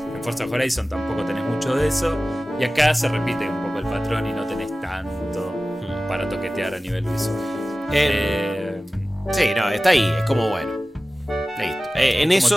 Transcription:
Already playing: A3 C#4
0.06 C#3 E3 A3 C#4
0.40 C#3 E3 A3 C#4
0.76 D2
0.93 C#4 E4
1.11 D3 F3 A3 D4
1.45 D3 F3 A3 D4
1.79 G1
2.12 D3 G3 A#3 D4
2.45 D3 G3 A#3 D4
2.79 A#1
3.00 C#4 E4
3.13 F3 G3 A#3 D4
3.46 F3 G3 A#3 D4
3.81 A1 A3 C#4
4.15 E3 A3 C#4 E4
4.49 E3 A3 C#4 E4
4.68 C#4 E4
4.85 D2
5.03 A#3 D4
5.19 F3 A3 D4 F4
5.53 F3 A3 D4 F4
5.87 G1 A#3 D4
6.21 G3 A#3 D4 F4
6.53 G3 A#3 D4 F4
6.87 A1
7.04 C#4 E4
7.20 G3 A3 C#4 E4
7.54 G3 A3 C#4 E4
7.88 D2 A3 D4
8.22 F3 A3 D4 E4
8.56 F3 A3 D4 E4
8.93 G1
9.26 G3 A#3 D4 G4 D5 G5
9.61 G3 A#3 D4 G4 D5
9.66 D#5 F#5
9.77 D5 F#5
9.95 A1 C#5 E5
10.28 A3 C#4 E4 A4 C#5
10.61 A3 C#4 E4 A4
10.95 D2
11.28 A3 D4 F#4 A4 D5 F#5
11.47 F#5 A5
11.61 A3 D4 F#4 A4 F#5 A5
11.78 D#5 G5
11.95 D2 D5 F5
12.14 C5 D#5

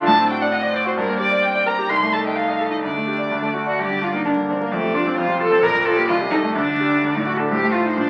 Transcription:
Already playing: D4
0.07 A2 A5
0.19 C4
0.30 F#4 G5
0.42 D5 F#5
0.51 C4 D#5 F#5
0.63 D5
0.74 C5 D5
0.86 F#4 C5
0.97 G2 A#4
1.09 A#3
1.19 G4 D5
1.31 D5
1.43 G5
1.55 D5
1.66 A#4 A#5
1.79 G4
1.89 C2 D#4 C6
2.03 A3
2.13 A4 A5
2.25 D#5 G5
2.35 F5 A5
2.48 D#5
2.60 A4
2.71 D#4 D#5
2.82 D2 D4 D5
2.97 A3
3.07 G4
3.18 D5
3.31 D2 D4
3.42 A3
3.54 F#4
3.66 D5
3.79 G2 G4 D5
3.89 D3
4.01 D4 F4
4.13 A#3 D#4
4.25 G2 D4 A#4
4.36 D3
4.49 C4 D4
4.61 A#3
4.72 F2 A3 D5
4.84 C3
4.94 D4 F4
5.07 C4
5.16 F2 F4 C5
5.28 C3
5.40 F4 A4
5.51 C4
5.61 A#1 A#4 D5
5.74 F2
5.85 F4 A4
5.97 A#3 G4
6.08 C2 F4 D#5
6.21 C3
6.30 D#4 A4
6.43 A3
6.54 D2 D4 D5
6.69 D3
6.80 G4
6.92 D4
7.04 D2
7.13 A2 D#4
7.26 F#4
7.38 D4 A4
7.50 A2 G4 C5
7.63 A3
7.73 F4
7.85 D#4
7.96 A#2 D4

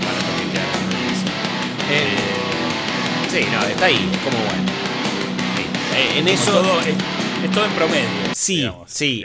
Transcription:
0.01 B0 B1 F#2 B2, kick, crash
0.20 E1 E2 B2 E3, kick, ride
0.37 B0 B1 F#2, kick, ride
0.55 F#1 F#2 C#3 F#3, kick, ride
0.71 B0 B1 F#2, snare, ride
0.91 B0 B1 F#2 B2, kick, ride
1.09 B0 B1 F#2, kick, ride
1.26 D1 D2 A2 D3, kick, ride
1.44 B0 B1 F#2 B2, kick, ride
1.62 B0 B1 F#2, kick, ride
1.79 C1 C2 G2 C3, kick, ride
1.98 C1 C2 G2 C3, kick, ride
2.15 B0 B1 F#2 B2, snare, ride
2.35 ride
2.50 E1 E2 B2 E3, kick, ride
2.69 D1 D2 A2 D3, kick, ride
2.88 B0 B1 F#2 B2, kick, crash
3.05 E1 E2 B2 E3, kick, ride
3.23 B0 B1 F#2, kick, ride
3.42 F#1 F#2 C#3 F#3, kick, ride
3.60 B0 B1 F#2, snare, ride
3.77 B0 B1 F#2 B2, kick, ride
3.95 B0 B1 F#2, kick, ride
4.13 D1 D2 A2 D3, kick, ride
4.31 B0 B1 F#2 B2, kick, ride
4.49 B0 B1 F#2, kick, ride
4.66 C1 C2 G2 C3, kick, ride
4.83 B0 B1 F#2 B2, kick, ride
5.02 C1 C2 G2 C3, snare, ride
5.21 B0 B1 F#2, kick, ride
5.38 B0 B1 F#2 B2, kick, ride
5.57 B0 B1 F#2, kick, ride
5.74 B0 B1 F#2 B2, kick, crash
5.92 E1 E2 B2 E3, kick, ride
6.10 B0 B1 F#2, kick, ride
6.28 F#1 F#2 C#3 F#3, kick, ride
6.46 B0 B1 F#2, snare, ride
6.63 B0 B1 F#2 B2, kick, ride
6.81 B0 B1 F#2, kick, ride
6.99 D1 D2 A2 D3, kick, ride
7.17 B0 B1 F#2 B2, snare
7.35 B0 B1 F#2, kick
7.52 C1 C2 G2 C3, kick
7.69 C1 C2 G2, mid tom
7.73 C3
7.88 B0 B1 F#2 B2, snare
8.25 E1 E2 B2 E3, kick

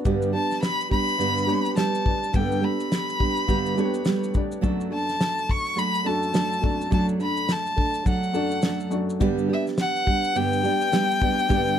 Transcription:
0.04 G2 D3 G3 B3 D4 G4 D5, kick, shaker
0.22 shaker
0.33 G3 B3 D4 G4 A5
0.51 snare, shaker
0.63 B5, snare, shaker
0.81 shaker
0.90 G3 B3 D4 G4 B5, kick
1.08 shaker
1.18 G2 D3 G3 B3 D4 G4, shaker
1.38 shaker
1.47 G3 B3 D4 G4 C#5, shaker
1.65 shaker
1.75 G3 B3 D4 G4 A5, snare, shaker
1.95 shaker
2.06 B3 D4 G4 D5, kick
2.24 shaker
2.33 G2 D3 G3 B3 D4 G4 G5, kick, shaker
2.37 G4 A4
2.52 shaker
2.62 G3 B3 D4 G4 B5
2.80 shaker
2.92 snare, shaker
3.10 shaker
3.20 G3 B3 D4 G4, kick
3.37 shaker
3.47 G2 D3 G3 B3 D4 G4, kick, shaker
3.66 shaker
3.76 G3 A3 B3 D4 G4 C#5, shaker
3.84 B3
3.94 shaker
4.05 G3 B3 D4 G4, snare, shaker
4.24 shaker
4.34 B3 D4 G4 D5, kick, shaker
4.52 shaker
4.61 F#2 F#3 A3 D4 F#4 A4 D5, kick, shaker
4.81 shaker
4.91 A3 D4 A4 A5
5.09 snare, shaker
5.20 snare, shaker
5.39 shaker
5.49 C#6, kick
5.66 shaker
5.76 F#3 A3 D4 A4 B5, shaker
5.94 shaker
6.04 F#2 A3 D4 F#4 A4 A5
6.23 shaker
6.32 F#3 A3 D4 A4, snare, shaker
6.53 shaker
6.62 F#2 A3 D4 F#4 A4 D5, kick
6.81 shaker
6.91 F#2 F#3 A3 D4 F#4 A4 D5 A5, kick, shaker
7.09 shaker
7.19 A3 D4 A4 B5, shaker
7.37 shaker
7.49 A5, snare, shaker
7.66 shaker
7.76 A3 D4 A4, kick
7.94 shaker
8.05 F#3 A3 D4 A4, kick, shaker
8.09 F#5
8.23 shaker
8.33 F#2 A3 D4 F#4 A4 D5, shaker
8.51 shaker
8.62 F#3 A3 D4 A4, snare, shaker
8.80 shaker
8.90 F#2 A3 D4 F#4 D5, shaker
9.10 shaker
9.19 G2 D3 G3 B3 D4 G4 D5, kick, shaker
9.38 shaker
9.49 G3 B3 D4 G4 E5
9.67 snare, shaker
9.78 F#5, snare, shaker
9.96 shaker
10.06 G3 B3 D4 G4, kick
10.24 shaker
10.35 G2 D3 G3 B3 D4 G4 G5, shaker
10.53 shaker
10.63 G3 B3 D4 G4 D5, shaker
10.81 shaker
10.92 G3 B3 D4 G4, snare, shaker
11.11 shaker
11.21 G3 B3 D4 G4 D5, kick
11.39 shaker
11.49 G2 D3 G3 B3 D4 G4 D5, kick, shaker
11.67 shaker

